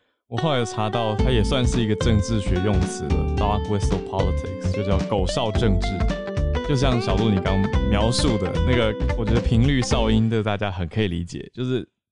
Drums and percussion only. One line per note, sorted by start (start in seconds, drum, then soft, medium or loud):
1.19 kick loud
1.19 closed hi-hat medium
1.46 closed hi-hat medium
1.64 kick medium
1.64 closed hi-hat soft
1.74 snare loud
1.74 clap medium
1.74 closed hi-hat medium
2.01 kick medium
2.01 closed hi-hat medium
2.19 closed hi-hat soft
2.28 closed hi-hat medium
2.46 snare medium
2.56 closed hi-hat medium
2.73 snare medium
2.73 closed hi-hat soft
2.82 snare loud
2.82 clap medium
2.82 closed hi-hat medium
3.10 kick medium
3.10 closed hi-hat medium
3.28 closed hi-hat soft
3.37 kick loud
3.37 closed hi-hat medium
3.65 closed hi-hat medium
3.82 kick medium
3.82 closed hi-hat soft
3.92 snare loud
3.92 clap medium
3.92 closed hi-hat medium
4.19 kick medium
4.19 closed hi-hat medium
4.37 closed hi-hat soft
4.46 closed hi-hat medium
4.64 snare medium
4.73 closed hi-hat medium
4.91 snare medium
4.91 closed hi-hat soft
5.00 snare loud
5.00 clap medium
5.00 closed hi-hat medium
5.18 kick medium
5.28 closed hi-hat medium
5.46 closed hi-hat soft
5.55 kick loud
5.55 closed hi-hat medium
5.82 closed hi-hat medium
6.00 kick medium
6.00 closed hi-hat soft
6.09 snare loud
6.09 clap medium
6.09 closed hi-hat medium
6.37 kick medium
6.37 closed hi-hat medium
6.55 closed hi-hat soft
6.64 closed hi-hat medium
6.82 snare medium
6.92 closed hi-hat medium
7.09 snare medium
7.09 closed hi-hat soft
7.18 snare loud
7.18 clap medium
7.18 closed hi-hat medium
7.46 kick medium
7.46 closed hi-hat medium
7.64 closed hi-hat soft
7.73 kick loud
7.73 closed hi-hat medium
8.00 closed hi-hat medium
8.18 kick medium
8.18 closed hi-hat soft
8.27 snare loud
8.27 clap medium
8.27 closed hi-hat medium
8.55 kick medium
8.55 closed hi-hat medium
8.73 closed hi-hat soft
8.82 closed hi-hat medium
9.00 snare medium
9.10 kick medium
9.10 closed hi-hat medium
9.28 snare medium
9.28 closed hi-hat soft
9.36 snare loud
9.36 clap medium
9.36 closed hi-hat medium
9.55 kick medium
9.64 kick medium
9.64 closed hi-hat medium
9.82 closed hi-hat soft
9.91 kick loud
9.91 crash medium